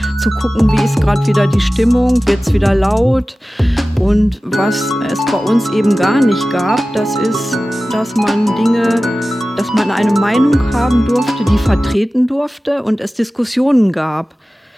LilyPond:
<<
  \new Staff \with { instrumentName = "Synth bell" } { \time 4/4 \key cis \minor \tempo 4 = 160 fis'''8. e'''16 cis'''8. a''16 gis''4 e'''8 cis'''8 | r1 | r1 | fis'''8. e'''16 cis'''8. a''16 b''8 cis'''8 e'''8 r8 |
fis'''8. e'''16 cis'''8. a''16 gis''4 e'''8 cis'''8 | fis'''8. e'''16 b''8. gis''16 a''8 b''8 e'''8 r8 | fis'''8. e'''16 cis'''8. b''16 a''4 e'''8 cis'''8 | fis'''8. e'''16 cis'''8. a''16 b''8 cis'''8 e'''8 r8 | }
  \new Staff \with { instrumentName = "Felt piano" } { \time 4/4 \key cis \minor r1 | r1 | r1 | <cis gis e' gis'>2 r8 <cis gis e' gis'>4 <cis gis e' gis'>8 |
<cis gis e' gis'>2 r8 <cis gis e' gis'>4 <cis gis e' gis'>8 | <b, fis e' a'>2 r8 <b, fis e' a'>4 <b, fis e' a'>8 | <b, fis e' a'>2 r8 <b, fis e' a'>4 <b, fis e' a'>8 | <cis gis e' gis'>2 r8 <cis gis e' gis'>4 <cis gis e' gis'>8 | }
  \new Staff \with { instrumentName = "808-style bass" } { \clef bass \time 4/4 \key cis \minor cis,4. cis4 cis4. | b,,2~ b,,8 fis,8 b,,4 | b,16 b,,16 r4 dis,4 b,,4 r8 | r1 |
r1 | r1 | r1 | cis,4. r4 cis,8 cis,4 | }
  \new DrumStaff \with { instrumentName = "Drums" } \drummode { \time 4/4 hh8 hh8 hh8 <hh bd>8 <hc hh sn>8 <hh bd>8 hh16 hh16 hh8 | <hh bd>8 hho8 \tuplet 3/2 { hh16 r16 r16 hh16 hh16 hh16 } <hc hh sn>8 <hh bd>8 \tuplet 3/2 { <hh bd>16 r16 r16 hh16 hh16 hh16 } | r4 r8 bd8 <hc sn>8 bd8 r4 | hh8 hho8 \tuplet 3/2 { hh16 r16 r16 hh16 hh16 hh16 } <hc hh sn>8 hh8 \tuplet 3/2 { hh16 r16 r16 hh16 hh16 hh16 } |
hh8 hh8 hh8 hh8 <hc hh sn>8 hh8 hh16 hh16 hh8 | hh8 hho8 \tuplet 3/2 { hh16 r16 r16 hh16 hh16 hh16 } <hc hh sn>8 hh8 \tuplet 3/2 { hh16 r16 r16 hh16 hh16 hh16 } | hh8 hho8 hh8 hh8 \tuplet 3/2 { <hc hh sn>16 r16 r16 hh16 hh16 hh16 } hh8 hh8 | <hh bd>8 hho8 \tuplet 3/2 { hh16 r16 r16 hh16 hh16 hh16 } <hc hh sn>8 <hh bd>8 \tuplet 3/2 { <hh bd>16 r16 r16 hh16 hh16 r16 } | }
>>